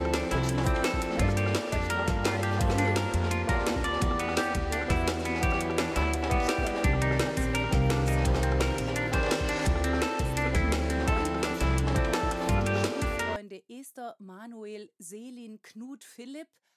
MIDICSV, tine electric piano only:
0, 0, Header, 1, 2, 480
1, 0, Start_track
1, 0, Tempo, 352941
1, 1624, Time_signature, 4, 2, 24, 8
1, 18171, End_track
2, 0, Start_track
2, 0, Title_t, "Tine electric piano"
2, 0, Program_c, 0, 4
2, 0, Control_c, 0, 64, 127
2, 0, Note_on_c, 0, 53, 77
2, 0, Note_on_c, 0, 60, 84
2, 0, Note_on_c, 0, 64, 72
2, 0, Note_on_c, 0, 65, 67
2, 0, Note_on_c, 0, 69, 75
2, 0, Note_on_c, 0, 72, 93
2, 0, Note_on_c, 0, 74, 79
2, 860, Note_off_c, 0, 60, 0
2, 870, Note_off_c, 0, 64, 0
2, 876, Note_off_c, 0, 53, 0
2, 877, Note_on_c, 0, 60, 97
2, 882, Note_off_c, 0, 69, 0
2, 888, Note_off_c, 0, 72, 0
2, 889, Note_on_c, 0, 64, 89
2, 902, Note_on_c, 0, 53, 86
2, 915, Note_on_c, 0, 69, 85
2, 927, Note_off_c, 0, 74, 0
2, 927, Note_on_c, 0, 74, 105
2, 1582, Note_off_c, 0, 60, 0
2, 1589, Note_off_c, 0, 64, 0
2, 1595, Note_off_c, 0, 53, 0
2, 1599, Note_on_c, 0, 58, 78
2, 1602, Note_off_c, 0, 69, 0
2, 1608, Note_off_c, 0, 74, 0
2, 1611, Note_off_c, 0, 65, 0
2, 1611, Note_on_c, 0, 65, 68
2, 1624, Note_on_c, 0, 67, 69
2, 1637, Note_on_c, 0, 69, 69
2, 1642, Control_c, 0, 64, 0
2, 1649, Note_on_c, 0, 74, 78
2, 1896, Control_c, 0, 64, 127
2, 2784, Note_off_c, 0, 58, 0
2, 2790, Note_off_c, 0, 65, 0
2, 2796, Note_off_c, 0, 67, 0
2, 2799, Note_on_c, 0, 58, 78
2, 2803, Note_off_c, 0, 69, 0
2, 2809, Note_off_c, 0, 74, 0
2, 2813, Note_on_c, 0, 65, 70
2, 2825, Note_on_c, 0, 67, 71
2, 2837, Note_on_c, 0, 81, 71
2, 2850, Note_on_c, 0, 77, 85
2, 3504, Note_off_c, 0, 58, 0
2, 3510, Note_off_c, 0, 65, 0
2, 3517, Note_off_c, 0, 67, 0
2, 3518, Note_on_c, 0, 58, 82
2, 3523, Note_off_c, 0, 81, 0
2, 3529, Note_off_c, 0, 77, 0
2, 3531, Note_on_c, 0, 65, 79
2, 3543, Note_on_c, 0, 67, 76
2, 3556, Note_on_c, 0, 81, 79
2, 3569, Note_on_c, 0, 72, 87
2, 4703, Note_off_c, 0, 58, 0
2, 4710, Note_off_c, 0, 65, 0
2, 4716, Note_off_c, 0, 67, 0
2, 4719, Note_on_c, 0, 58, 95
2, 4722, Note_off_c, 0, 81, 0
2, 4728, Note_off_c, 0, 72, 0
2, 4731, Note_on_c, 0, 65, 91
2, 4744, Note_on_c, 0, 67, 85
2, 4757, Note_on_c, 0, 81, 92
2, 4769, Note_on_c, 0, 74, 105
2, 5423, Note_off_c, 0, 58, 0
2, 5430, Note_off_c, 0, 65, 0
2, 5436, Note_off_c, 0, 67, 0
2, 5439, Note_on_c, 0, 59, 73
2, 5442, Note_off_c, 0, 81, 0
2, 5449, Note_off_c, 0, 74, 0
2, 5451, Note_on_c, 0, 64, 65
2, 5464, Note_on_c, 0, 78, 70
2, 5476, Note_on_c, 0, 67, 67
2, 5480, Control_c, 0, 64, 0
2, 5489, Note_on_c, 0, 74, 80
2, 5715, Control_c, 0, 64, 127
2, 6621, Note_off_c, 0, 59, 0
2, 6630, Note_off_c, 0, 64, 0
2, 6636, Note_off_c, 0, 78, 0
2, 6637, Note_on_c, 0, 59, 77
2, 6642, Note_off_c, 0, 67, 0
2, 6649, Note_off_c, 0, 74, 0
2, 6650, Note_on_c, 0, 64, 72
2, 6662, Note_on_c, 0, 66, 66
2, 6675, Note_on_c, 0, 67, 68
2, 6688, Note_on_c, 0, 78, 84
2, 7343, Note_off_c, 0, 59, 0
2, 7349, Note_off_c, 0, 64, 0
2, 7355, Note_off_c, 0, 66, 0
2, 7357, Note_on_c, 0, 59, 79
2, 7362, Note_off_c, 0, 67, 0
2, 7368, Note_off_c, 0, 78, 0
2, 7370, Note_on_c, 0, 64, 75
2, 7382, Note_on_c, 0, 78, 78
2, 7394, Note_on_c, 0, 67, 75
2, 7408, Note_on_c, 0, 73, 91
2, 8542, Note_off_c, 0, 59, 0
2, 8549, Note_off_c, 0, 64, 0
2, 8555, Note_off_c, 0, 78, 0
2, 8557, Note_on_c, 0, 59, 100
2, 8561, Note_off_c, 0, 67, 0
2, 8568, Note_off_c, 0, 73, 0
2, 8569, Note_on_c, 0, 64, 87
2, 8582, Note_on_c, 0, 78, 83
2, 8595, Note_on_c, 0, 67, 88
2, 8608, Note_on_c, 0, 74, 106
2, 9263, Note_off_c, 0, 59, 0
2, 9269, Note_off_c, 0, 64, 0
2, 9275, Note_off_c, 0, 78, 0
2, 9277, Note_on_c, 0, 60, 75
2, 9282, Note_off_c, 0, 67, 0
2, 9288, Note_off_c, 0, 74, 0
2, 9290, Note_on_c, 0, 51, 68
2, 9303, Note_on_c, 0, 67, 68
2, 9315, Note_on_c, 0, 70, 70
2, 9322, Control_c, 0, 64, 0
2, 9328, Note_on_c, 0, 74, 82
2, 9596, Control_c, 0, 64, 127
2, 10463, Note_off_c, 0, 60, 0
2, 10469, Note_off_c, 0, 51, 0
2, 10476, Note_off_c, 0, 67, 0
2, 10480, Note_on_c, 0, 60, 79
2, 10482, Note_off_c, 0, 70, 0
2, 10488, Note_off_c, 0, 74, 0
2, 10493, Note_on_c, 0, 51, 73
2, 10505, Note_on_c, 0, 67, 68
2, 10517, Note_on_c, 0, 70, 71
2, 10530, Note_on_c, 0, 77, 87
2, 11184, Note_off_c, 0, 60, 0
2, 11190, Note_off_c, 0, 51, 0
2, 11197, Note_off_c, 0, 67, 0
2, 11199, Note_on_c, 0, 60, 82
2, 11203, Note_off_c, 0, 70, 0
2, 11209, Note_off_c, 0, 77, 0
2, 11212, Note_on_c, 0, 51, 76
2, 11225, Note_on_c, 0, 67, 75
2, 11237, Note_on_c, 0, 70, 74
2, 11249, Note_on_c, 0, 72, 91
2, 12384, Note_off_c, 0, 60, 0
2, 12390, Note_off_c, 0, 51, 0
2, 12397, Note_off_c, 0, 67, 0
2, 12398, Note_on_c, 0, 60, 97
2, 12403, Note_off_c, 0, 70, 0
2, 12409, Note_off_c, 0, 72, 0
2, 12412, Note_on_c, 0, 51, 86
2, 12424, Note_on_c, 0, 67, 83
2, 12437, Note_on_c, 0, 70, 87
2, 12449, Note_on_c, 0, 74, 104
2, 13103, Note_off_c, 0, 60, 0
2, 13110, Note_off_c, 0, 51, 0
2, 13116, Note_off_c, 0, 67, 0
2, 13117, Note_on_c, 0, 60, 76
2, 13123, Note_off_c, 0, 70, 0
2, 13129, Note_off_c, 0, 74, 0
2, 13130, Note_on_c, 0, 64, 67
2, 13143, Note_on_c, 0, 65, 69
2, 13156, Note_on_c, 0, 69, 68
2, 13164, Control_c, 0, 64, 0
2, 13168, Note_on_c, 0, 74, 84
2, 13421, Control_c, 0, 64, 127
2, 14303, Note_off_c, 0, 60, 0
2, 14309, Note_off_c, 0, 64, 0
2, 14316, Note_off_c, 0, 65, 0
2, 14316, Note_on_c, 0, 60, 77
2, 14322, Note_off_c, 0, 69, 0
2, 14328, Note_off_c, 0, 74, 0
2, 14330, Note_on_c, 0, 64, 71
2, 14342, Note_on_c, 0, 53, 71
2, 14355, Note_on_c, 0, 69, 72
2, 15022, Note_off_c, 0, 60, 0
2, 15029, Note_off_c, 0, 64, 0
2, 15035, Note_off_c, 0, 53, 0
2, 15038, Note_on_c, 0, 60, 83
2, 15042, Note_off_c, 0, 69, 0
2, 15050, Note_on_c, 0, 64, 73
2, 15063, Note_on_c, 0, 53, 71
2, 15077, Note_on_c, 0, 69, 79
2, 15088, Note_on_c, 0, 72, 94
2, 16223, Note_off_c, 0, 60, 0
2, 16229, Note_off_c, 0, 64, 0
2, 16236, Note_off_c, 0, 53, 0
2, 16239, Note_on_c, 0, 60, 96
2, 16242, Note_off_c, 0, 69, 0
2, 16248, Note_off_c, 0, 72, 0
2, 16252, Note_on_c, 0, 64, 83
2, 16264, Note_on_c, 0, 53, 83
2, 16277, Note_on_c, 0, 69, 89
2, 16289, Note_on_c, 0, 74, 108
2, 16944, Note_off_c, 0, 60, 0
2, 16950, Note_off_c, 0, 64, 0
2, 16956, Note_off_c, 0, 53, 0
2, 16957, Note_on_c, 0, 58, 75
2, 16963, Note_off_c, 0, 69, 0
2, 16969, Note_off_c, 0, 74, 0
2, 16970, Note_on_c, 0, 65, 68
2, 16983, Note_on_c, 0, 67, 68
2, 16996, Note_on_c, 0, 69, 70
2, 17004, Control_c, 0, 64, 0
2, 17008, Note_on_c, 0, 74, 84
2, 17212, Control_c, 0, 64, 127
2, 18143, Note_off_c, 0, 58, 0
2, 18149, Note_off_c, 0, 65, 0
2, 18156, Note_off_c, 0, 67, 0
2, 18162, Note_off_c, 0, 69, 0
2, 18168, Note_off_c, 0, 74, 0
2, 18171, End_track
0, 0, End_of_file